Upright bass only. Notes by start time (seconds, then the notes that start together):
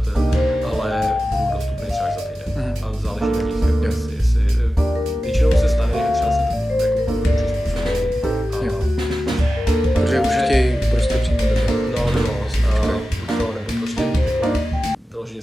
Already playing: A#1
0.15 C2
0.73 G1
1.02 B1
1.31 C2
1.77 A#1
1.89 G1
2.46 G1
3.05 A#1
3.43 G1
3.53 F#1
3.62 D2
4.19 A#1
4.66 D2
4.77 D#2
5.24 D2
5.35 A#1
5.93 D2
6.22 C#2
6.50 A1
7.08 G1
7.65 E1
8.10 A#1
8.23 A1
8.81 D2
9.38 G2
9.67 D#2
9.96 F2
10.24 D2
10.53 C2
10.81 A1
11.10 A#1
11.39 A1
11.68 G1
11.97 F1
12.25 C2
12.54 A#1
12.83 D2
12.99 muted upright bass stroke
13.11 F2
13.40 G2
13.68 A#2
13.98 C3
14.26 G2
14.54 D#2
14.83 D2